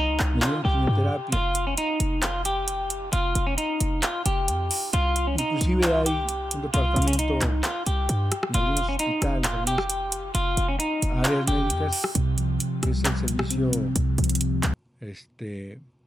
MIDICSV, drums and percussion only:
0, 0, Header, 1, 2, 480
1, 0, Start_track
1, 0, Tempo, 451128
1, 1409, Time_signature, 4, 2, 24, 8
1, 15681, End_track
2, 0, Start_track
2, 0, Title_t, "Drums"
2, 209, Note_on_c, 9, 39, 75
2, 315, Note_off_c, 9, 39, 0
2, 448, Note_on_c, 9, 39, 114
2, 555, Note_off_c, 9, 39, 0
2, 1408, Note_on_c, 9, 42, 77
2, 1515, Note_off_c, 9, 42, 0
2, 1649, Note_on_c, 9, 42, 60
2, 1755, Note_off_c, 9, 42, 0
2, 1888, Note_on_c, 9, 42, 87
2, 1994, Note_off_c, 9, 42, 0
2, 2128, Note_on_c, 9, 42, 86
2, 2235, Note_off_c, 9, 42, 0
2, 2368, Note_on_c, 9, 39, 114
2, 2368, Note_on_c, 9, 42, 79
2, 2474, Note_off_c, 9, 42, 0
2, 2475, Note_off_c, 9, 39, 0
2, 2608, Note_on_c, 9, 42, 86
2, 2715, Note_off_c, 9, 42, 0
2, 2848, Note_on_c, 9, 42, 84
2, 2954, Note_off_c, 9, 42, 0
2, 3088, Note_on_c, 9, 42, 74
2, 3194, Note_off_c, 9, 42, 0
2, 3328, Note_on_c, 9, 42, 76
2, 3434, Note_off_c, 9, 42, 0
2, 3568, Note_on_c, 9, 42, 60
2, 3674, Note_off_c, 9, 42, 0
2, 3808, Note_on_c, 9, 42, 88
2, 3915, Note_off_c, 9, 42, 0
2, 4048, Note_on_c, 9, 42, 86
2, 4155, Note_off_c, 9, 42, 0
2, 4288, Note_on_c, 9, 39, 115
2, 4288, Note_on_c, 9, 42, 81
2, 4394, Note_off_c, 9, 42, 0
2, 4395, Note_off_c, 9, 39, 0
2, 4528, Note_on_c, 9, 42, 84
2, 4635, Note_off_c, 9, 42, 0
2, 4768, Note_on_c, 9, 42, 82
2, 4875, Note_off_c, 9, 42, 0
2, 5008, Note_on_c, 9, 46, 83
2, 5115, Note_off_c, 9, 46, 0
2, 5248, Note_on_c, 9, 42, 76
2, 5355, Note_off_c, 9, 42, 0
2, 5489, Note_on_c, 9, 42, 60
2, 5595, Note_off_c, 9, 42, 0
2, 5728, Note_on_c, 9, 42, 86
2, 5835, Note_off_c, 9, 42, 0
2, 5968, Note_on_c, 9, 42, 86
2, 6075, Note_off_c, 9, 42, 0
2, 6208, Note_on_c, 9, 39, 114
2, 6208, Note_on_c, 9, 42, 78
2, 6314, Note_off_c, 9, 39, 0
2, 6314, Note_off_c, 9, 42, 0
2, 6448, Note_on_c, 9, 42, 85
2, 6555, Note_off_c, 9, 42, 0
2, 6688, Note_on_c, 9, 42, 86
2, 6795, Note_off_c, 9, 42, 0
2, 6928, Note_on_c, 9, 42, 72
2, 7035, Note_off_c, 9, 42, 0
2, 7168, Note_on_c, 9, 42, 80
2, 7275, Note_off_c, 9, 42, 0
2, 7409, Note_on_c, 9, 42, 37
2, 7469, Note_off_c, 9, 42, 0
2, 7469, Note_on_c, 9, 42, 46
2, 7529, Note_off_c, 9, 42, 0
2, 7529, Note_on_c, 9, 42, 54
2, 7589, Note_off_c, 9, 42, 0
2, 7589, Note_on_c, 9, 42, 61
2, 7649, Note_off_c, 9, 42, 0
2, 7649, Note_on_c, 9, 42, 91
2, 7755, Note_off_c, 9, 42, 0
2, 7889, Note_on_c, 9, 39, 74
2, 7889, Note_on_c, 9, 42, 83
2, 7995, Note_off_c, 9, 42, 0
2, 7996, Note_off_c, 9, 39, 0
2, 8128, Note_on_c, 9, 39, 113
2, 8128, Note_on_c, 9, 42, 78
2, 8235, Note_off_c, 9, 39, 0
2, 8235, Note_off_c, 9, 42, 0
2, 8368, Note_on_c, 9, 42, 84
2, 8475, Note_off_c, 9, 42, 0
2, 8608, Note_on_c, 9, 42, 82
2, 8715, Note_off_c, 9, 42, 0
2, 8848, Note_on_c, 9, 42, 76
2, 8849, Note_on_c, 9, 37, 66
2, 8955, Note_off_c, 9, 37, 0
2, 8955, Note_off_c, 9, 42, 0
2, 8969, Note_on_c, 9, 37, 91
2, 9076, Note_off_c, 9, 37, 0
2, 9088, Note_on_c, 9, 42, 76
2, 9194, Note_off_c, 9, 42, 0
2, 9328, Note_on_c, 9, 42, 62
2, 9435, Note_off_c, 9, 42, 0
2, 9568, Note_on_c, 9, 42, 91
2, 9674, Note_off_c, 9, 42, 0
2, 9808, Note_on_c, 9, 37, 75
2, 9808, Note_on_c, 9, 42, 86
2, 9915, Note_off_c, 9, 37, 0
2, 9915, Note_off_c, 9, 42, 0
2, 10048, Note_on_c, 9, 39, 112
2, 10048, Note_on_c, 9, 42, 77
2, 10154, Note_off_c, 9, 42, 0
2, 10155, Note_off_c, 9, 39, 0
2, 10288, Note_on_c, 9, 42, 86
2, 10395, Note_off_c, 9, 42, 0
2, 10408, Note_on_c, 9, 37, 98
2, 10514, Note_off_c, 9, 37, 0
2, 10529, Note_on_c, 9, 42, 82
2, 10635, Note_off_c, 9, 42, 0
2, 10769, Note_on_c, 9, 42, 74
2, 10875, Note_off_c, 9, 42, 0
2, 11009, Note_on_c, 9, 42, 78
2, 11115, Note_off_c, 9, 42, 0
2, 11249, Note_on_c, 9, 42, 58
2, 11355, Note_off_c, 9, 42, 0
2, 11489, Note_on_c, 9, 42, 86
2, 11595, Note_off_c, 9, 42, 0
2, 11729, Note_on_c, 9, 42, 86
2, 11836, Note_off_c, 9, 42, 0
2, 11969, Note_on_c, 9, 39, 112
2, 11969, Note_on_c, 9, 42, 79
2, 12076, Note_off_c, 9, 39, 0
2, 12076, Note_off_c, 9, 42, 0
2, 12209, Note_on_c, 9, 42, 85
2, 12315, Note_off_c, 9, 42, 0
2, 12449, Note_on_c, 9, 42, 86
2, 12556, Note_off_c, 9, 42, 0
2, 12689, Note_on_c, 9, 46, 80
2, 12795, Note_off_c, 9, 46, 0
2, 12810, Note_on_c, 9, 37, 95
2, 12916, Note_off_c, 9, 37, 0
2, 12929, Note_on_c, 9, 42, 77
2, 13035, Note_off_c, 9, 42, 0
2, 13169, Note_on_c, 9, 42, 59
2, 13276, Note_off_c, 9, 42, 0
2, 13409, Note_on_c, 9, 42, 87
2, 13516, Note_off_c, 9, 42, 0
2, 13649, Note_on_c, 9, 37, 75
2, 13649, Note_on_c, 9, 42, 89
2, 13755, Note_off_c, 9, 42, 0
2, 13756, Note_off_c, 9, 37, 0
2, 13889, Note_on_c, 9, 39, 116
2, 13889, Note_on_c, 9, 42, 80
2, 13995, Note_off_c, 9, 42, 0
2, 13996, Note_off_c, 9, 39, 0
2, 14129, Note_on_c, 9, 42, 87
2, 14236, Note_off_c, 9, 42, 0
2, 14248, Note_on_c, 9, 37, 100
2, 14355, Note_off_c, 9, 37, 0
2, 14370, Note_on_c, 9, 42, 85
2, 14476, Note_off_c, 9, 42, 0
2, 14609, Note_on_c, 9, 42, 74
2, 14716, Note_off_c, 9, 42, 0
2, 14849, Note_on_c, 9, 42, 80
2, 14956, Note_off_c, 9, 42, 0
2, 15090, Note_on_c, 9, 42, 37
2, 15149, Note_off_c, 9, 42, 0
2, 15149, Note_on_c, 9, 42, 45
2, 15209, Note_off_c, 9, 42, 0
2, 15209, Note_on_c, 9, 42, 53
2, 15270, Note_off_c, 9, 42, 0
2, 15270, Note_on_c, 9, 42, 64
2, 15329, Note_off_c, 9, 42, 0
2, 15329, Note_on_c, 9, 42, 92
2, 15436, Note_off_c, 9, 42, 0
2, 15569, Note_on_c, 9, 42, 88
2, 15570, Note_on_c, 9, 39, 75
2, 15676, Note_off_c, 9, 39, 0
2, 15676, Note_off_c, 9, 42, 0
2, 15681, End_track
0, 0, End_of_file